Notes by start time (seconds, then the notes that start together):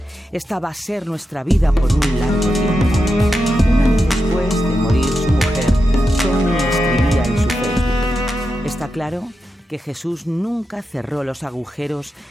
1.51 E1 B3 D#4 G#4 D#5, kick, closed hi-hat
1.64 E3
1.77 high tom
1.90 E3, kick, closed hi-hat
2.03 E3, clap, closed hi-hat
2.29 F#3 G#3
2.42 E3, closed hi-hat
2.55 closed hi-hat
2.68 E3
2.81 E3, kick, high tom
2.94 kick, closed hi-hat
3.07 B2 G#3, closed hi-hat
3.20 B2, kick
3.33 A#3, clap
3.46 E3, closed hi-hat
3.59 E1 A3 G4 A4, kick, closed hi-hat
3.72 F3
3.85 F3, high tom
3.98 kick, closed hi-hat
4.11 A3, clap, closed hi-hat
4.25 F3
4.51 F3, closed hi-hat
4.64 F3
4.90 C3, kick
5.03 C3, closed hi-hat
5.07 closed hi-hat
5.12 closed hi-hat
5.16 closed hi-hat
5.29 F3, kick
5.42 kick, clap
5.55 F3, closed hi-hat
5.62 closed hi-hat
5.68 E1 A#3 C#4 G#4, kick, closed hi-hat
5.75 closed hi-hat
5.94 C#4, high tom
6.07 A#3, kick, closed hi-hat
6.10 closed hi-hat
6.12 closed hi-hat
6.15 closed hi-hat
6.18 clap, closed hi-hat
6.33 A#3
6.46 F3 A#3
6.59 closed hi-hat
6.72 E3, closed hi-hat
6.85 E3
6.98 kick, high tom
7.11 A#3, kick, closed hi-hat
7.24 G#3, closed hi-hat
7.38 A#3, kick
7.50 A#3 B3, clap
7.64 closed hi-hat
7.77 E1 G#3 B3 F#4, kick, closed hi-hat
7.90 G#3
8.03 high tom
8.11 high tom
8.16 G#3, closed hi-hat
8.20 high tom
8.29 G#3, clap, closed hi-hat
8.55 D#3
8.68 D#3, closed hi-hat
8.81 closed hi-hat
8.94 G#3
9.07 kick
9.10 kick
9.14 kick
9.17 G#4, kick
9.33 G#4, closed hi-hat
9.46 kick
9.59 G#3, kick, clap
9.72 C#4, closed hi-hat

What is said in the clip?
Esta va a ser nuestra vida por un largo tiempo. Un año después de morir su mujer, Tony escribía en su Facebook, Está claro que Jesús nunca cerró los agujeros